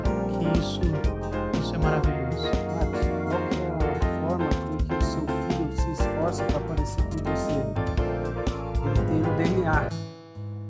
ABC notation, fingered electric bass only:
X:1
M:4/4
L:1/8
Q:"Swing" 1/4=121
K:Bb
V:1 name="Fingered electric bass" clef=bass
B,,,2 G,,,2 F,,,2 B,,, D,, | E,,2 _G,,2 F,,2 E,, =E,, | F,,2 E,,2 D,,2 C,,2 | G,,,2 A,,, G,,, F,,,2 _A,,, =A,,, |
B,,,2 A,,,2 G,,,2 B,,, =B,,, |]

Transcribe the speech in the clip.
que isso, isso é maravilhoso. Marcos, qual que é a forma com que o seu filho se esforça para parecer com você? Ele tem o DNA.